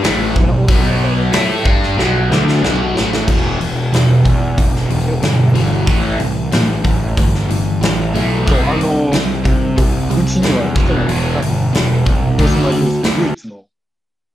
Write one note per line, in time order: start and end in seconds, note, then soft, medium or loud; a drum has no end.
0.02 0.34 A1 loud
0.02 0.34 A2 medium
0.02 0.35 E3 medium
0.02 0.35 A3 loud
0.02 snare loud
0.02 open hi-hat medium
0.36 0.66 B1 medium
0.36 0.62 B2 medium
0.36 0.62 F#3 medium
0.36 kick medium
0.68 1.29 B1 medium
0.68 1.32 B2 medium
0.68 1.32 F#3 loud
0.68 1.33 B3 loud
0.68 kick loud
0.68 open hi-hat medium
1.32 1.63 A2 medium
1.32 1.64 A3 medium
1.32 1.64 E4 loud
1.32 1.65 A4 medium
1.32 snare loud
1.32 open hi-hat medium
1.65 1.95 G2 medium
1.65 1.96 G3 loud
1.65 1.97 D4 loud
1.65 1.97 G4 loud
1.65 kick loud
1.83 snare soft
1.97 2.28 B1 loud
1.97 2.29 B2 medium
1.97 2.30 F#3 loud
1.97 2.30 B3 loud
1.97 snare medium
2.30 2.60 D2 loud
2.30 2.62 D3 medium
2.30 2.62 A3 loud
2.30 2.63 D4 medium
2.30 snare medium
2.48 snare medium
2.62 2.93 B1 medium
2.62 2.94 B2 medium
2.62 2.94 F#3 medium
2.62 2.95 B3 loud
2.62 snare medium
2.94 3.25 A1 medium
2.94 3.26 A2 medium
2.94 3.27 E3 medium
2.94 3.27 A3 loud
2.94 snare medium
3.13 snare medium
3.27 3.58 E1 medium
3.27 3.58 E2 medium
3.27 3.58 B2 loud
3.27 3.59 E3 medium
3.27 kick loud
3.27 crash medium
3.59 3.91 E1 medium
3.59 3.89 E2 medium
3.59 3.89 B2 medium
3.59 open hi-hat soft
3.92 4.23 E1 medium
3.92 4.21 E2 medium
3.92 4.22 B2 medium
3.92 snare medium
3.92 open hi-hat medium
4.25 4.54 E2 medium
4.25 4.56 E2 medium
4.25 4.54 B2 medium
4.25 kick medium
4.25 open hi-hat soft
4.58 4.88 E1 medium
4.58 4.87 E2 medium
4.58 4.87 B2 medium
4.58 kick medium
4.58 open hi-hat medium
4.76 snare soft
4.90 5.21 E1 medium
4.90 5.19 E2 medium
4.90 5.19 B2 medium
4.90 open hi-hat soft
5.22 5.53 G1 medium
5.22 5.51 E2 medium
5.22 5.52 B2 medium
5.22 snare medium
5.22 open hi-hat medium
5.54 5.85 G1 medium
5.54 5.85 E2 medium
5.54 5.85 B2 medium
5.54 5.86 E3 medium
5.54 open hi-hat soft
5.86 6.18 A1 medium
5.86 6.17 A2 medium
5.86 6.18 E3 loud
5.86 6.18 A3 medium
5.86 kick loud
5.86 open hi-hat medium
6.19 6.50 C2 medium
6.19 6.48 A2 medium
6.19 6.49 E3 medium
6.19 open hi-hat soft
6.52 6.83 A1 medium
6.52 6.81 A2 medium
6.52 6.82 E3 medium
6.52 snare loud
6.52 open hi-hat medium
6.84 7.15 A1 medium
6.84 7.14 A2 medium
6.84 7.14 E3 medium
6.84 kick medium
6.84 open hi-hat soft
7.17 7.79 G1 medium
7.17 7.47 A2 medium
7.17 7.47 E3 medium
7.17 kick medium
7.17 open hi-hat medium
7.35 snare soft
7.49 7.79 A2 medium
7.49 7.79 E3 medium
7.49 open hi-hat soft
7.81 8.13 A1 medium
7.81 8.11 A2 medium
7.81 8.11 E3 medium
7.81 snare loud
7.81 open hi-hat medium
8.14 8.45 B1 medium
8.14 8.45 A2 medium
8.14 8.45 E3 medium
8.14 8.46 A3 medium
8.14 open hi-hat soft
8.47 8.78 C2 medium
8.47 8.78 C3 medium
8.47 8.78 G3 loud
8.47 8.79 C4 loud
8.47 kick loud
8.47 open hi-hat medium
8.79 9.11 C2 medium
8.79 9.09 C3 medium
8.79 9.09 G3 medium
8.79 open hi-hat medium
9.12 9.43 C2 medium
9.12 9.42 C3 medium
9.12 9.42 G3 medium
9.12 snare loud
9.12 open hi-hat medium
9.44 9.74 C3 medium
9.44 9.76 C3 medium
9.44 9.74 G3 medium
9.44 kick medium
9.44 open hi-hat soft
9.77 10.08 C2 medium
9.77 10.06 C3 medium
9.77 10.07 G3 medium
9.77 kick medium
9.77 open hi-hat medium
10.10 10.41 C2 medium
10.10 10.39 C3 medium
10.10 10.40 G3 medium
10.10 open hi-hat soft
10.42 10.74 E2 medium
10.42 10.72 C3 medium
10.42 10.72 G3 medium
10.42 snare medium
10.42 open hi-hat medium
10.75 11.06 E1 medium
10.75 11.06 E2 medium
10.75 11.06 B2 medium
10.75 11.07 E3 medium
10.75 kick medium
10.75 open hi-hat soft
11.08 11.38 E1 medium
11.08 11.39 E2 medium
11.08 11.39 B2 loud
11.08 11.39 E3 loud
11.08 open hi-hat medium
11.40 11.71 G1 medium
11.40 11.70 E2 medium
11.40 11.70 B2 medium
11.40 open hi-hat soft
11.73 12.04 E1 medium
11.73 12.02 E2 medium
11.73 12.02 B2 medium
11.73 snare loud
11.73 open hi-hat medium
12.05 12.37 C2 medium
12.05 12.35 E2 medium
12.05 12.35 B2 medium
12.05 kick medium
12.05 open hi-hat soft
12.38 13.00 D2 medium
12.38 12.69 D3 medium
12.38 12.69 A3 medium
12.38 12.70 D4 medium
12.38 kick medium
12.38 open hi-hat medium
12.70 13.00 D3 medium
12.70 13.00 A3 medium
12.70 open hi-hat soft
13.03 13.34 D2 medium
13.03 13.33 D3 medium
13.03 13.33 A3 medium
13.03 snare loud
13.03 open hi-hat medium